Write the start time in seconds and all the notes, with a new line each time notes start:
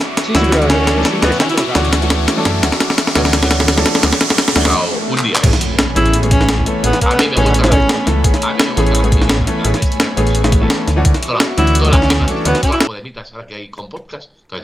Already playing: F#4 E5 C#6 D6, riser
0.17 snare, closed hi-hat
0.34 D2 E3 A3 C#4 D4 E4 F#4, snare, closed hi-hat
0.44 closed hi-hat
0.52 snare, closed hi-hat
0.61 E3 A3 C#4 D4 F#4, closed hi-hat
0.70 C#4, snare, closed hi-hat
0.87 snare, closed hi-hat
0.96 E3 A3 C#4 D4 A4
1.05 snare, closed hi-hat
1.22 D2 E3 A3 B3 C#4 D4 F#4, snare, closed hi-hat
1.32 closed hi-hat
1.40 C#4, snare, closed hi-hat
1.49 E4, closed hi-hat
1.58 E4, snare, closed hi-hat
1.74 D2 E3 A3 C#4 D4 F#4, snare, closed hi-hat
1.85 closed hi-hat
1.93 snare, closed hi-hat
2.01 E3 A3 C#4 D4 F#4, closed hi-hat
2.10 snare, closed hi-hat
2.19 D2
2.28 snare, closed hi-hat
2.36 E3 A3 C#4 D4 A4
2.45 F#2, snare, closed hi-hat
2.62 D2 E3 A3 C#4 D4 F#4, snare, closed hi-hat
2.72 snare, closed hi-hat
2.80 snare, closed hi-hat
2.90 snare
2.98 snare, closed hi-hat
3.07 snare
3.15 D2 E3 A3 C#4 D4 F#4, snare, closed hi-hat
3.25 snare, closed hi-hat
3.33 snare, closed hi-hat
3.42 E3 A3 C#4 D4 F#4, snare, closed hi-hat
3.51 snare, closed hi-hat
3.60 snare
3.68 snare, closed hi-hat
3.77 E3 A3 C#4 D4 A4, snare
3.86 snare, closed hi-hat
3.95 snare
4.02 D2 E3 A3 C#4 D4 F#4, snare, closed hi-hat
4.13 snare, closed hi-hat
4.21 snare, closed hi-hat
4.30 snare, closed hi-hat
4.38 snare, closed hi-hat
4.48 snare
4.55 D2 E3 A3 C#4 D4 F#4, snare, closed hi-hat
4.65 snare, closed hi-hat
4.73 swell
5.18 clap
5.35 clap
5.43 A1 E3 A3 B3 C#4 G#4 C#5 G#5 B5, kick, closed hi-hat, crash, impact
5.53 snare, closed hi-hat
5.61 closed hi-hat
5.79 snare, closed hi-hat
5.95 A1 E3 A3 B3 C#4 E4 G#4, closed hi-hat
6.06 closed hi-hat
6.13 closed hi-hat
6.22 E3 A3 B3 C#4 G#4, closed hi-hat
6.31 C#4, kick, closed hi-hat
6.41 snare
6.49 snare, closed hi-hat
6.58 kick
6.66 E3 A3 B3 C#4 A4, closed hi-hat
6.83 A1 E3 A3 B3 C#4 G#4, closed hi-hat
6.93 snare, closed hi-hat
7.01 B3, kick, closed hi-hat
7.11 closed hi-hat
7.19 snare, closed hi-hat
7.36 A1 E3 A3 B3 C#4 G#4, closed hi-hat
7.46 closed hi-hat
7.54 closed hi-hat
7.63 E3 A3 B3 C#4 G#4, snare, closed hi-hat
7.72 C#4, kick, closed hi-hat
7.81 A1
7.89 snare, closed hi-hat
8.06 C#2 E3 A3 B3 C#4 A4, snare, closed hi-hat
8.24 A1 E3 A3 B3 C#4 G#4 G#5, kick, closed hi-hat
8.34 snare, closed hi-hat
8.42 closed hi-hat
8.59 snare, closed hi-hat
8.76 A1 E3 A3 B3 C#4 G#4, closed hi-hat
8.86 closed hi-hat
8.95 closed hi-hat
9.03 E3 A3 B3 C#4 G#4, closed hi-hat
9.12 kick, closed hi-hat
9.21 snare
9.29 snare, closed hi-hat
9.39 kick
9.46 E3 A3 B3 C#4 A4, closed hi-hat
9.64 A1 E3 A3 B3 C#4 G#4, closed hi-hat
9.74 snare, closed hi-hat
9.82 kick, closed hi-hat
9.92 closed hi-hat
10.00 snare, closed hi-hat
10.16 A1 E3 A3 B3 C#4 G#4, closed hi-hat
10.27 closed hi-hat
10.35 closed hi-hat
10.43 E3 A3 B3 C#4 G#4, snare, closed hi-hat
10.52 kick, closed hi-hat
10.61 A1 E3 A3 B3 C#4 A4
10.70 snare, closed hi-hat
10.87 D2 F#4 E5 C#6 D6, snare, closed hi-hat
10.96 E3 A3 C#4 D4 F#4
11.04 D2 E3 A3 F#4, kick, closed hi-hat
11.14 snare, closed hi-hat
11.23 closed hi-hat
11.40 snare, closed hi-hat
11.57 D2 E3 A3 C#4 D4 E4 F#4, closed hi-hat
11.67 closed hi-hat
11.75 closed hi-hat
11.84 E3 A3 C#4 D4 F#4, closed hi-hat
11.93 C#4, kick, closed hi-hat
12.02 snare
12.10 snare, closed hi-hat
12.20 kick
12.27 E3 A3 C#4 D4 A4, closed hi-hat
12.45 D2 E3 A3 B3 C#4 D4 F#4, closed hi-hat
12.55 snare, closed hi-hat
12.63 C#4, kick, closed hi-hat
12.72 E4, closed hi-hat
12.80 E4, snare, closed hi-hat